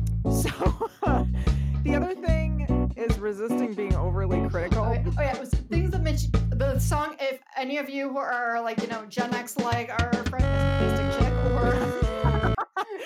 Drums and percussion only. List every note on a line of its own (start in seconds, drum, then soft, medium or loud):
0.25 open hi-hat medium
0.47 closed hi-hat medium
0.66 kick loud
0.66 closed hi-hat medium
1.06 closed hi-hat medium
1.28 closed hi-hat soft
1.47 kick medium
1.47 cross-stick loud
1.47 closed hi-hat medium
1.87 closed hi-hat medium
2.08 closed hi-hat medium
2.28 kick medium
2.28 closed hi-hat medium
2.68 closed hi-hat medium
2.90 closed hi-hat soft
3.09 kick loud
3.09 cross-stick loud
3.09 closed hi-hat medium
3.50 open hi-hat medium
3.72 closed hi-hat medium
3.91 kick loud
3.91 closed hi-hat loud
4.31 closed hi-hat medium
4.53 closed hi-hat medium
4.71 kick loud
4.71 cross-stick loud
4.71 closed hi-hat medium
5.11 closed hi-hat medium
5.32 cross-stick medium
5.32 closed hi-hat medium
5.53 kick loud
5.53 closed hi-hat medium
5.92 closed hi-hat medium
6.14 closed hi-hat soft
6.34 kick loud
6.34 cross-stick loud
6.34 closed hi-hat medium
6.74 open hi-hat medium
6.96 closed hi-hat medium
8.78 snare soft
8.91 snare soft
9.18 snare medium
9.31 snare medium
9.59 snare medium
9.72 mid tom medium
9.99 floor tom medium
10.13 snare loud
10.26 floor tom medium
10.39 kick loud
10.39 closed hi-hat loud
10.80 closed hi-hat medium
11.02 closed hi-hat medium
11.20 kick loud
11.20 cross-stick loud
11.20 closed hi-hat loud
11.61 closed hi-hat medium
11.82 closed hi-hat medium
12.02 kick medium
12.02 closed hi-hat medium
12.41 closed hi-hat medium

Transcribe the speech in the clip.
So, the other thing is resisting being overly critical. Oh, yeah, oh, yeah. it was things that Mitch the song. If any of you who are like you know Gen X, like our friend Mystic Chick, or